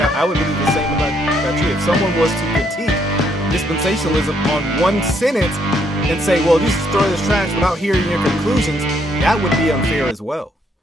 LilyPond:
<<
  \new Staff \with { instrumentName = "Electric slide guitar" } { \time 4/4 \key g \major \tempo 4 = 95 d''4 g''4 e''4 d''4 | e''8 d''2 r4. | r1 | r2. e''4 | }
  \new Staff \with { instrumentName = "String machine" } { \time 4/4 \key g \major <g d' b'>1~ | <g d' b'>1~ | <g d' b'>1~ | <g d' b'>1 | }
  \new Staff \with { instrumentName = "Overdriven electric guitar" } { \clef bass \time 4/4 \key g \major r8 g,4 d4 g,8 a,4 | r8 g,4 d4 g,8 a,4 | r8 g,4 d4 g,4 a,8 | r8 g,4 d4 g,4 a,8 | }
  \new Staff \with { instrumentName = "Fingered electric bass" } { \clef bass \time 4/4 \key g \major r8 g,,4 d,4 g,,8 a,,4 | r8 g,,4 d,4 g,,8 a,,4 | r8 g,,4 d,4 g,,4 a,,8 | r8 g,,4 d,4 g,,4 a,,8 | }
  \new DrumStaff \with { instrumentName = "Drums" } \drummode { \time 4/4 <hho bd>8 <hho bd>8 <hho sn>8 <hho bd>8 hho8 <hho bd>8 <hho sn>8 hho8 | <hho bd>8 <hho bd>8 <hho sn>8 <hho bd>8 hho8 <hho bd>8 <hho sn>8 hho8 | <hho bd>8 <hho bd>8 <hho sn>8 <hho bd>8 hho8 <hho bd>8 <hho sn>8 <hho bd>8 | <hho bd>8 <hho bd>8 <hho sn>8 <hho bd>8 hho8 <hho bd>8 <hho sn>8 <hho bd>8 | }
>>